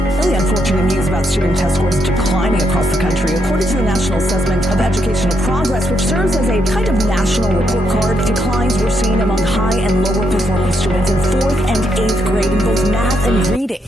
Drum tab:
RD |x-x-x-x-x-x-x-x-|x-x-x-x-x-x---x-|x-x-x-x-x-x-x-x-|x-x-x-x-x-x---x-|
HH |----------------|------------o---|----------------|------------o---|
TB |--x-x-xx--x---x-|--x-x-xx--x---x-|--x-x-xx--x---x-|--x-x-xx--x---x-|
SD |-------o---o----|---------oo--o--|-------o---o--o-|--------ooo--o--|

RD |x-x-x-x-x-x-x-x-|x-x-x-x-x-x---x-|x-x-x-x-x-x-x-x-|x-x-x-x-x-x---x-|
HH |----------------|------------o---|----------------|------------o---|
TB |--x-x-xx--x---x-|--x-x-xx--x---x-|--x-x-xx--x---x-|--x-x-xx--x---x-|
SD |-------o---o----|---------oo--o--|-------o---o----|---------oo--o--|

RD |x-x-x-x-x-x-x-x-|x-x-x-x-x-x---x-|
HH |----------------|------------o---|
TB |--x-x-xx--x---x-|--x-x-xx--x---x-|
SD |-------o---o----|---------oo--o--|